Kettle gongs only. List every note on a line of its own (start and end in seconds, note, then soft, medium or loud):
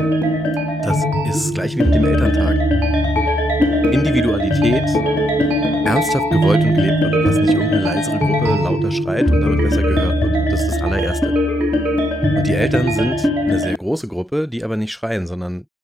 0.00 0.41 D#3 medium
0.00 0.44 D#4 medium
0.45 0.53 D#4 soft
0.90 2.21 D3 medium
1.35 1.43 D#4 soft
1.80 3.11 D4 medium
1.85 4.48 D2 medium
2.25 2.33 D#4 soft
3.16 3.24 D#4 soft
3.61 4.92 D4 medium
4.06 4.14 D#4 soft
4.51 5.82 D3 medium
4.96 5.04 D#4 soft
5.41 6.74 D4 medium
5.85 5.93 D#4 soft
6.31 7.69 D#3 medium
6.77 6.85 D#4 soft
7.25 7.72 D#4 medium
7.73 7.81 D#4 soft
8.21 9.67 D3 medium
8.70 8.78 D#4 soft
9.21 10.68 D4 medium
9.26 12.22 D2 medium
9.72 9.80 D#4 soft
10.72 10.80 D#4 soft
11.22 12.70 D4 medium
11.72 11.80 D#4 soft
12.23 13.70 D3 medium
12.73 12.81 D#4 soft
13.24 13.76 D4 medium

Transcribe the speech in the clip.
das ist das gleiche wie mit dem Elterntag. Individualität ernsthaft gewollt und gelebt wird und dass nicht irgendeine leisere Gruppe lauter schreit und damit besser gehört wird. Das ist das allererste. Und die Eltern sind eine sehr große Gruppe, die aber nicht schreien, sondern